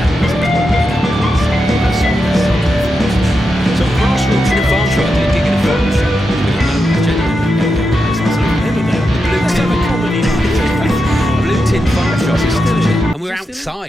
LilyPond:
<<
  \new Staff \with { instrumentName = "Lead electric guitar" } { \time 4/4 \key d \major \tempo 4 = 183 r8 d''8 f''4 f''8 a''8 d'''8 d'''8 | d''8 fis''4 fis''8 e''8 d''4 d''8~ | d''8 r2. r8 | g''8 fis''4 e''8 e''4 d''4 |
d''4 b'4. r4. | cis'8. e'16 e'8. d'8. e'8 e'8 e'8 | fis'8. e'16 d'8 d'8 a4. r8 | d'8. f'16 f'8. d'8. e'8 e'8 e'8 |
d'8. e'16 fis'8 d'8 fis'4. r8 | b8 cis'4 e'8 fis'4 e'8 d'8 | }
  \new Staff \with { instrumentName = "Distorted electric guitar" } { \clef bass \time 4/4 \key d \major <e, b, e>2 <d, a, d>2 | <d, a, d>8 <d, a, d>8 <d, a, d>8 <d, a, d>8 <d, a, d>8 <d, a, d>8 <d, a, d>8 <d, a, d>8 | <d, a, d>8 <d, a, d>8 <d, a, d>8 <d, a, d>8 <d, a, d>8 <d, a, d>8 <d, a, d>8 <d, a, d>8 | <c g c'>8 <c g c'>8 <c g c'>8 <c g c'>8 <c g c'>8 <c g c'>8 <c g c'>8 <g, d g>8 |
<g, d g>8 <g, d g>8 <g, d g>8 <g, d g>8 <g, d g>8 <g, d g>8 <g, d g>8 <g, d g>8 | <a, e a>8 <a, e>8 <a, e>8 <a, e a>8 <a, e>8 <a, e>8 <a, e>8 <a, e>8 | <d, a, d>8 <d, a,>8 <d, a,>8 <d, a, d>8 <d, a,>8 <d, a,>8 <d, a,>8 <bes, f bes>8 | <bes, f bes>8 <bes, f>8 <bes, f>8 <bes, f bes>8 <bes, f>8 <bes, f>8 <bes, f>8 <d, a, d>8 |
<d, a, d>8 <d, a,>8 <d, a,>8 <d, a, d>8 <d, a,>8 <d, a,>8 <d, a,>8 <d, a,>8 | <a, e a>8 <a, e>8 <a, e>8 <a, e a>8 <a, e>8 <a, e>8 <a, e>8 <a, e>8 | }
  \new Staff \with { instrumentName = "Picked electric bass" } { \clef bass \time 4/4 \key d \major e,,8 e,,8 e,,8 e,,8 d,,8 d,,8 d,,8 d,,8 | d,,4 d,,8 d,,8 d,,8 d,,8 d,,8 a,,8 | d,,8 d,,8 d,,8 d,,8 d,,8 d,,8 d,,8 b,,8 | c,4 c,8 c,8 c,8 c,8 a,,8 g,,8 |
g,,8 g,,8 g,,8 g,,8 g,,8 g,,8 g,,8 g,,8 | a,,8 a,,8 a,,8 a,,8 a,,4 a,,4 | a,,8 a,,8 a,,8 a,,8 a,,4 a,,8 bes,,8 | bes,,8 bes,,8 bes,,8 bes,,8 bes,,4 bes,,8 d,,8 |
d,,8 d,,8 d,,8 d,,8 d,,4 d,,4 | a,,8 a,,8 a,,8 a,,8 a,,4 a,,4 | }
  \new DrumStaff \with { instrumentName = "Drums" } \drummode { \time 4/4 <bd sn>8 sn8 r8 sn8 <bd sn>4 sn8 sn8 | <hho bd>4 <hho sn>8 bd8 <hho bd>4 <hho sn>8 bd8 | <hho bd>4 <hho sn>8 bd8 <hho bd>4 <hho sn>8 bd8 | <hho bd>4 <hho sn>8 bd8 <hho bd>4 <hho sn>8 bd8 |
<hho bd>4 <hho sn>8 bd8 <hho bd>4 sn8 tomfh8 | <cymc bd>4 <hho sn>8 bd16 bd16 <hho bd>4 <hho sn>8 bd8 | <hho bd>4 <hho sn>8 bd16 bd16 <hho bd>4 <hho sn>8 bd8 | <hho bd>4 <hho sn>8 bd16 bd16 <hho bd>4 <hho sn>8 bd8 |
<hho bd>4 <hho sn>8 bd16 bd16 <hho bd>4 <hho sn>8 sn8 | <cymc bd>4 <hho sn>8 bd16 bd16 <hho bd>4 <hho sn>8 bd8 | }
>>